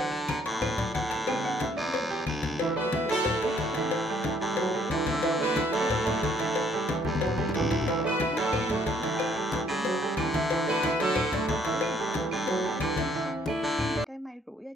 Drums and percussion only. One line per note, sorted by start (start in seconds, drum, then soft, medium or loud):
0.12 high conga soft
0.29 cowbell medium
0.29 high conga medium
0.29 claves medium
0.45 cowbell medium
0.45 high conga soft
0.62 cowbell loud
0.62 high conga soft
0.62 low conga medium
0.62 claves medium
0.78 cowbell medium
0.78 high conga soft
0.78 low conga medium
0.95 cowbell medium
0.95 high conga medium
1.11 cowbell medium
1.11 high conga soft
1.27 cowbell loud
1.27 high conga soft
1.27 claves medium
1.44 high conga soft
1.60 cowbell medium
1.60 high conga loud
1.78 claves medium
1.94 cowbell loud
1.94 high conga soft
2.11 high conga soft
2.26 cowbell medium
2.26 high conga medium
2.26 claves medium
2.43 cowbell medium
2.43 high conga medium
2.59 cowbell loud
2.59 high conga soft
2.76 high conga soft
2.92 cowbell medium
2.92 high conga loud
3.09 cowbell medium
3.09 high conga soft
3.25 cowbell loud
3.25 high conga soft
3.25 low conga medium
3.42 cowbell medium
3.42 high conga soft
3.58 cowbell medium
3.58 high conga medium
3.75 cowbell medium
3.75 high conga soft
3.91 cowbell loud
3.91 high conga soft
4.08 high conga soft
4.24 cowbell medium
4.24 high conga loud
4.57 cowbell loud
4.57 high conga soft
4.74 high conga soft
4.90 cowbell medium
4.90 high conga medium
5.07 cowbell medium
5.07 high conga medium
5.23 cowbell loud
5.23 high conga soft
5.40 high conga soft
5.56 cowbell medium
5.56 high conga loud
5.73 cowbell medium
5.73 high conga soft
5.90 cowbell loud
5.90 high conga soft
5.90 low conga medium
6.07 cowbell medium
6.07 high conga soft
6.07 low conga medium
6.23 cowbell medium
6.23 high conga medium
6.39 cowbell medium
6.39 high conga soft
6.56 cowbell loud
6.56 high conga soft
6.73 high conga soft
6.89 cowbell medium
6.89 high conga loud
7.05 high conga loud
7.15 high conga loud
7.21 cowbell loud
7.27 low conga medium
7.38 high conga loud
7.49 low conga medium
7.54 cowbell medium
7.60 low conga medium
7.71 cowbell medium
7.71 low conga loud
7.82 low conga medium
7.88 cowbell loud
8.04 high conga soft
8.20 cowbell medium
8.20 high conga loud
8.20 claves medium
8.37 cowbell medium
8.37 high conga soft
8.53 cowbell loud
8.53 high conga soft
8.53 low conga medium
8.53 claves medium
8.70 cowbell medium
8.70 high conga soft
8.70 low conga medium
8.86 cowbell medium
8.86 high conga medium
9.02 cowbell medium
9.02 high conga soft
9.19 cowbell loud
9.19 high conga soft
9.19 claves medium
9.36 high conga soft
9.52 cowbell medium
9.52 high conga loud
9.68 claves medium
9.85 cowbell loud
9.85 high conga soft
10.02 high conga soft
10.17 cowbell medium
10.17 high conga medium
10.17 claves medium
10.34 cowbell medium
10.34 high conga medium
10.50 cowbell loud
10.50 high conga soft
10.67 high conga soft
10.83 cowbell medium
10.83 high conga medium
10.83 claves medium
10.99 cowbell medium
10.99 high conga soft
11.16 cowbell loud
11.16 high conga soft
11.16 low conga medium
11.16 claves medium
11.32 cowbell medium
11.32 high conga soft
11.32 low conga medium
11.49 cowbell medium
11.49 high conga medium
11.65 cowbell medium
11.65 high conga soft
11.81 cowbell loud
11.81 high conga soft
11.81 claves medium
11.99 high conga soft
12.14 cowbell medium
12.14 high conga loud
12.31 claves medium
12.48 cowbell loud
12.48 high conga soft
12.64 high conga soft
12.80 cowbell medium
12.80 high conga medium
12.80 claves medium
12.96 cowbell medium
12.96 high conga medium
13.13 high conga soft
13.30 high conga soft
13.46 high conga loud
13.46 claves medium
13.62 high conga soft
13.79 high conga soft
13.79 low conga medium
13.79 claves medium
13.96 high conga soft
13.96 low conga medium